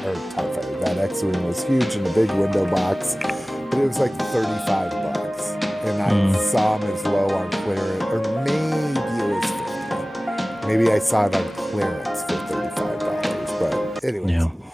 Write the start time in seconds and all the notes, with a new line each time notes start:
Already playing: F3 B3 G4
0.15 B1 B3 F4 A4, open hi-hat
0.39 C2 D#3 C4 D#4 G4 C5, kick, closed hi-hat
0.62 C4 D#4 G4, closed hi-hat
0.74 C2
0.86 C4 D#4 G4, kick, snare, closed hi-hat
1.10 C2 C4 D#4 F4 A#4, closed hi-hat
1.34 C2 C4 D#4 G4 C5, kick, closed hi-hat
1.58 C2 C4 D#4 F4, closed hi-hat
1.81 C2 C4 D#4 G4, kick, snare, clap, closed hi-hat
2.05 A#1 C4 D#4 A#4, open hi-hat
2.29 C2 A#3 C4 D#4 G4 D#5, kick, closed hi-hat
2.53 C4 D#4 G4 D#5, closed hi-hat
2.65 C2
2.76 C4 D#4 G4, kick, snare, closed hi-hat
3.00 C2 C4 D#4 F4, closed hi-hat
3.24 C2 C4 D#4 G4, kick, closed hi-hat
3.48 C2 C4 D#4 G4 C6, closed hi-hat
3.72 C2 C4 D#4 G4 G5, kick, closed hi-hat, high tom
3.96 G1 C4 D#4 G4, mid tom, open hi-hat
4.08 floor tom
4.19 F1 D#3 G#3 D#4 F4 G#4 C5 G5, kick, closed hi-hat, crash
4.43 F1 D#4 F4 G#4 C5 D#5 F5, closed hi-hat
4.67 D#4 F4 G#4 C5, kick, snare, closed hi-hat
4.91 F1 D#4 F4 G#4 C5, closed hi-hat
5.15 F1 D#4 F4 G#4 C5 D#5, kick, closed hi-hat
5.39 F1 D#4 F4 G#4 C5 D#5, closed hi-hat
5.62 G1 D#4 F4 G#4 C5, kick, snare, clap, closed hi-hat
5.86 G1 D#4 F4 G#4 C5, open hi-hat
6.10 F1 D#4 F4 G#4 C5 D#5, kick, closed hi-hat
6.34 F1 D#4 F4 G#4 C5 D#5, closed hi-hat
6.57 D#4 F4 G#4 C5 D#5, kick, snare, closed hi-hat
6.81 F1 D#4 F4 G#4 C5, closed hi-hat
7.05 F1 D#4 F4 G#4 C5, kick, closed hi-hat
7.29 F1 D#4 F4 G#4 C5 D#5, closed hi-hat
7.53 G1 D#4 F4 G#4 A#4, kick, snare, clap, closed hi-hat
7.77 G#1 D#4 F4 G#4 C5, open hi-hat
8.00 A#1 C#3 A#3 C#4 F4 A#4 C5 C#5, kick, closed hi-hat
8.24 A#1 C#4 F4 A#4 C5, closed hi-hat
8.36 F5
8.48 C#4 F4 A#4 C5, kick, snare, closed hi-hat
8.72 A#1 C#4 F4 A#4 C5 G5, closed hi-hat
8.96 A#1 C#4 F4 A#4 C5 G#5, kick, closed hi-hat
9.19 A#1 C#4 F4 A#4 C5, closed hi-hat
9.32 A#5
9.43 C2 C#4 F4 A#4 C5, kick, snare, clap, closed hi-hat
9.67 G#1 C#4 F4 A#4 C5 G#5, open hi-hat
9.91 A#1 C#4 F4 A#4 C5 G5, kick, closed hi-hat
10.15 A#1 C#4 F4 A#4 C5, closed hi-hat
10.27 F5
10.38 C#4 F4 A#4 C5, kick, snare, closed hi-hat
10.62 A#1 C#4 F4 A#4 C#5, closed hi-hat
10.86 A#1 C#4 F4 A#4 C5, kick, closed hi-hat
11.10 A#1 C#4 F4 A#4 C5, closed hi-hat
11.34 C2 C#4 F4 A#4 C5, kick, snare, clap, closed hi-hat
11.57 G1 C#4 F4 A#4 C5, open hi-hat
11.81 F1 D#3 G#3 D#4 F4 G#4 C5 G5, kick, closed hi-hat
12.05 F1 D#4 F4 G#4 C5 D#5 F5, closed hi-hat
12.29 D#4 F4 G#4 C5, kick, snare, closed hi-hat
12.53 F1 D#4 F4 G#4 C5, closed hi-hat
12.77 F1 D#4 F4 G#4 C5 D#5, kick, closed hi-hat
13.00 F1 D#4 F4 G#4 C5 D#5, closed hi-hat
13.24 G1 D#4 F4 G#4 C5, kick, snare, clap, closed hi-hat
13.48 G1 D#4 F4 G#4 C5, open hi-hat
13.72 F1 D#4 F4 G#4 C5, kick, closed hi-hat
13.96 F1 D#4 F4 G#4 C5 D#5, closed hi-hat